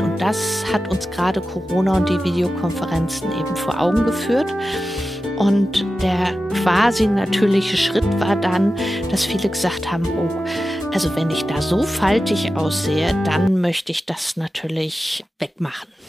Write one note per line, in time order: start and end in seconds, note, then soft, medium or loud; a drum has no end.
0.00 0.93 G2 medium
0.00 0.90 G3 soft
0.00 0.63 B3 medium
0.00 0.19 E4 medium
0.00 0.63 E4 soft
0.00 0.64 A4 medium
0.17 0.90 A4 medium
0.17 closed hi-hat soft
0.17 shaker soft
0.42 cross-stick medium
0.42 closed hi-hat soft
0.42 shaker soft
0.67 1.14 B3 medium
0.67 1.14 E4 medium
0.67 1.14 A4 medium
0.67 kick soft
0.67 closed hi-hat soft
0.67 shaker medium
0.93 1.90 D2 medium
0.93 1.92 D3 soft
0.93 kick medium
0.93 cross-stick medium
0.93 closed hi-hat medium
0.93 shaker medium
1.18 1.65 B3 medium
1.18 1.65 E4 medium
1.18 1.65 A4 medium
1.18 closed hi-hat soft
1.18 shaker soft
1.43 closed hi-hat soft
1.68 2.41 C4 medium
1.68 2.41 D4 medium
1.68 2.41 A4 medium
1.68 kick soft
1.68 closed hi-hat soft
1.68 shaker medium
1.94 2.95 F2 medium
1.94 2.93 F3 soft
1.94 2.42 D4 loud
1.94 kick medium
1.94 cross-stick medium
1.94 closed hi-hat medium
1.94 shaker medium
2.19 closed hi-hat soft
2.19 shaker soft
2.44 3.16 C4 soft
2.44 3.17 D4 medium
2.44 3.17 A4 medium
2.44 closed hi-hat soft
2.44 shaker soft
2.70 3.18 C4 medium
2.70 kick soft
2.70 cross-stick medium
2.70 closed hi-hat soft
2.70 shaker medium
2.95 3.92 C2 medium
2.95 3.94 C3 medium
2.95 kick medium
2.95 closed hi-hat soft
2.95 shaker medium
3.20 3.93 C4 medium
3.20 3.73 C4 medium
3.20 3.93 D4 medium
3.20 3.93 A4 medium
3.20 closed hi-hat soft
3.20 shaker soft
3.46 cross-stick medium
3.46 closed hi-hat soft
3.71 4.25 D4 medium
3.71 kick soft
3.71 closed hi-hat soft
3.71 shaker medium
3.95 4.98 F2 medium
3.95 4.96 F3 soft
3.95 4.69 C4 soft
3.95 4.69 D4 medium
3.95 4.69 A4 medium
3.95 kick soft
3.95 closed hi-hat soft
3.95 shaker medium
4.21 4.98 G4 loud
4.21 closed hi-hat soft
4.21 shaker soft
4.47 cross-stick medium
4.47 closed hi-hat soft
4.47 shaker soft
4.72 5.19 C4 medium
4.72 5.19 D4 medium
4.72 5.20 A4 medium
4.72 kick soft
4.72 closed hi-hat soft
4.72 shaker medium
4.98 5.95 C2 medium
4.98 5.97 C3 medium
4.98 kick medium
4.98 cross-stick medium
4.98 closed hi-hat medium
4.98 shaker medium
5.23 5.70 C4 medium
5.23 5.70 D4 medium
5.23 5.70 A4 medium
5.23 closed hi-hat soft
5.23 shaker soft
5.48 closed hi-hat soft
5.73 6.46 G3 medium
5.73 6.46 D4 medium
5.73 6.46 F#4 medium
5.73 6.54 F#4 medium
5.73 kick soft
5.73 closed hi-hat soft
5.73 shaker medium
5.99 7.00 E2 medium
5.99 6.98 E3 soft
5.99 kick soft
5.99 cross-stick medium
5.99 closed hi-hat medium
5.99 shaker medium
6.25 closed hi-hat soft
6.25 shaker soft
6.50 7.22 G3 soft
6.50 7.22 D4 medium
6.50 7.22 F#4 medium
6.50 7.05 A4 medium
6.50 closed hi-hat soft
6.75 kick soft
6.75 cross-stick medium
6.75 closed hi-hat soft
6.75 shaker medium
7.00 7.98 B1 medium
7.00 7.99 B2 medium
7.00 7.27 G4 medium
7.00 kick medium
7.00 closed hi-hat medium
7.00 shaker medium
7.26 7.98 G3 medium
7.26 7.98 D4 medium
7.26 7.98 F#4 medium
7.26 7.80 F#4 medium
7.26 closed hi-hat soft
7.26 shaker soft
7.51 cross-stick medium
7.51 closed hi-hat soft
7.76 9.29 E4 medium
7.76 kick soft
7.76 closed hi-hat soft
7.76 shaker medium
8.02 9.03 G2 medium
8.02 9.01 G3 soft
8.02 8.52 B3 soft
8.02 8.53 E4 soft
8.02 8.53 A4 soft
8.02 kick soft
8.02 closed hi-hat soft
8.02 shaker medium
8.27 closed hi-hat soft
8.27 shaker soft
8.52 cross-stick medium
8.52 closed hi-hat soft
8.52 shaker medium
8.78 9.24 B3 medium
8.78 9.25 E4 medium
8.78 9.25 A4 medium
8.78 kick soft
8.78 closed hi-hat soft
8.78 shaker medium
9.03 10.00 D2 medium
9.03 10.02 D3 soft
9.03 kick medium
9.03 cross-stick medium
9.03 closed hi-hat medium
9.03 shaker medium
9.28 10.00 B3 medium
9.28 10.00 E4 medium
9.28 10.01 A4 medium
9.28 closed hi-hat soft
9.28 shaker soft
9.54 closed hi-hat soft
9.54 shaker medium
9.79 kick soft
9.79 closed hi-hat soft
9.79 shaker medium
10.04 11.06 F2 medium
10.04 11.03 F3 soft
10.04 10.51 C4 soft
10.04 10.51 D4 medium
10.04 10.84 E4 medium
10.04 10.51 A4 medium
10.04 kick soft
10.04 cross-stick medium
10.04 closed hi-hat medium
10.04 shaker medium
10.30 closed hi-hat soft
10.30 shaker soft
10.55 11.06 C4 soft
10.55 11.06 D4 soft
10.55 11.06 A4 medium
10.55 closed hi-hat soft
10.80 11.60 D4 medium
10.80 kick soft
10.80 cross-stick soft
10.80 closed hi-hat soft
10.80 shaker medium
11.05 11.53 D2 medium
11.05 11.54 C3 medium
11.05 kick medium
11.05 closed hi-hat medium
11.05 shaker medium
11.31 12.03 A3 medium
11.31 12.03 C4 medium
11.31 12.04 F#4 medium
11.31 closed hi-hat soft
11.31 shaker soft
11.56 12.03 D#2 medium
11.56 12.11 D#4 medium
11.56 cross-stick medium
11.56 closed hi-hat soft
11.82 kick soft
11.82 closed hi-hat soft
11.82 shaker medium
12.07 13.04 G2 medium
12.07 13.06 G2 medium
12.07 12.79 F#3 soft
12.07 12.79 B3 soft
12.07 12.80 D4 medium
12.07 12.59 E4 medium
12.07 kick medium
12.07 closed hi-hat soft
12.07 shaker medium
12.32 closed hi-hat soft
12.32 shaker soft
12.58 12.87 D4 medium
12.58 cross-stick medium
12.58 closed hi-hat soft
12.83 13.30 B3 medium
12.83 13.47 G4 medium
12.83 13.30 A4 medium
12.83 kick soft
12.83 closed hi-hat soft
12.83 shaker medium
13.08 13.47 G2 medium
13.08 13.47 G3 medium
13.08 kick medium
13.08 cross-stick soft
13.08 closed hi-hat medium
13.08 shaker medium
13.34 13.47 B3 medium
13.34 13.47 A4 medium
13.34 closed hi-hat soft
13.34 shaker soft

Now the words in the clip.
Und das hat uns gerade Corona und die Videokonferenzen eben vor Augen geführt. Und der quasi natürliche Schritt war dann, dass viele gesagt haben, oh, also wenn ich da so faltig aussehe, dann möchte ich das natürlich wegmachen.